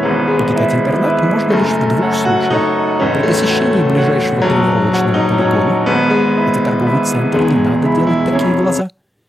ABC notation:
X:1
M:3/4
L:1/8
Q:1/4=123
K:F#dor
V:1 name="Grand piano"
[G,,,G,,]2 [EBe]2 [EBe]2 | [F,,,F,,]2 [Acf]2 [Acf]2 | [A,,,,A,,,]2 [Fcf]2 [Fcf]2 | [K:Elyd] [A,,,,A,,,]2 [Fcf]2 [Fcf]2 |
[G,,,G,,]2 [Eeb]2 [Eeb]2 | [E,,,E,,]2 [Eeb]2 [^E,,,^E,,Gcb]2 |]
V:2 name="Grand piano"
B, G,4- G, | A,3 F D2 | C A,4- A, | [K:Elyd] F,3 D C2 |
B, G,4- G, | G,3 E C2 |]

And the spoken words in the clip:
Покидать интернат можно лишь в двух случаях. При посещении ближайшего тренировочного полигона– это торговый центр, не надо делать такие глаза.